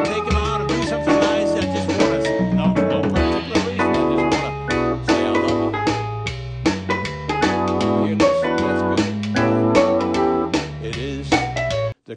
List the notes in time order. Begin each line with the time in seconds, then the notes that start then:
0.05 E2 G#4, kick, ride
0.30 G#4, kick, ride
0.43 C#2, hi-hat pedal
0.69 snare, ride
0.73 E4
0.82 D2, kick, ride
0.87 D4
1.07 E3 G#3 D4 F#4, snare
1.22 E2, kick, snare, hi-hat pedal, ride
1.60 F#2 C#4, kick, ride
1.75 snare
1.88 snare
1.98 C#2 E3 A3 C#4 E4, kick, snare, hi-hat pedal, ride
2.24 C#2 D#4, ride
2.38 B1, mid tom
2.52 mid tom
2.64 mid tom
2.75 F#2 D#3 A3 C#4, floor tom, hi-hat pedal
2.90 floor tom
3.03 floor tom
3.14 E2 B3 D4 E4 F#4 G#4, kick, crash
3.54 F#2, kick, snare, hi-hat pedal, ride
3.79 B3 D4 E4 F#4 G#4 B4
3.93 D2, kick, ride
4.18 G#4
4.31 C#2 G#4, kick, snare, hi-hat pedal, ride
4.68 B1 B3 D4 E4 F#4 G#4, kick, ride
5.08 F#1 B3 D4 E4 F#4 G#4, kick, snare, hi-hat pedal, ride
5.35 B4, ride
5.48 G#1, kick, ride
5.74 G#4
5.87 A1 G#4, kick, snare, hi-hat pedal, ride
6.26 B1, kick, ride
6.65 F#2, kick, snare, hi-hat pedal, ride
6.90 B4, ride
7.04 D2, kick, ride
7.29 G#4, ride
7.41 F#2 B3 D4 E4 F#4 G#4, kick, snare, hi-hat pedal, ride
7.67 ride
7.80 G#2 B3 D4 E4 F#4 G#4, kick, ride
8.20 E2 C#5, kick, snare, hi-hat pedal, ride
8.42 B3 D4 E4 F#4 B4
8.58 F#2, kick, ride
8.62 G#4
8.97 G#2, kick, snare, hi-hat pedal, ride
9.23 ride
9.35 A2 B3 C#4 E4 G4 A4, kick, ride
9.75 F#2 C#5, kick, snare, hi-hat pedal, ride
10.00 B4, ride
10.14 E2 G4, kick, ride
10.53 D2, kick, snare, hi-hat pedal, ride
10.92 C#2, kick, ride
11.32 B1 F#5, kick, snare, hi-hat pedal, ride
11.56 E5, ride
11.70 A1 C#5, kick, ride